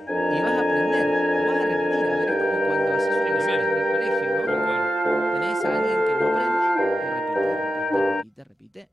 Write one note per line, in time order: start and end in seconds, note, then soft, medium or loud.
0.08 2.30 F2 soft
0.08 2.23 D4 medium
0.08 2.24 A#4 soft
0.08 2.29 G#5 soft
0.08 2.23 A#5 soft
2.27 4.46 G2 soft
2.27 3.34 D#4 medium
2.27 4.43 A#4 soft
2.27 4.47 G5 soft
2.27 4.19 A#5 soft
4.47 4.63 D2 soft
4.47 5.63 F4 medium
4.47 5.03 C5 soft
4.47 5.03 F5 soft
4.47 5.04 A5 soft
5.04 5.21 D2 soft
5.04 5.60 C5 soft
5.04 5.60 F5 soft
5.04 5.61 A5 soft
5.61 5.79 D2 soft
5.61 6.21 A4 medium
5.61 6.18 C5 soft
5.61 6.18 F5 soft
5.61 6.18 A5 soft
6.18 6.36 D2 soft
6.18 6.77 F4 medium
6.18 6.76 C5 soft
6.18 6.75 F5 soft
6.18 6.75 A5 soft
6.76 6.94 G2 soft
6.76 7.93 D#4 medium
6.76 7.34 A#4 soft
6.76 7.17 G5 soft
6.76 7.33 A#5 soft
7.33 7.51 G2 soft
7.33 7.92 A#4 soft
7.33 7.91 G5 soft
7.33 7.91 A#5 soft
7.91 8.09 G2 soft
7.91 8.24 D4 medium
7.91 8.24 A#4 soft
7.91 8.24 G5 soft
7.91 8.24 A#5 soft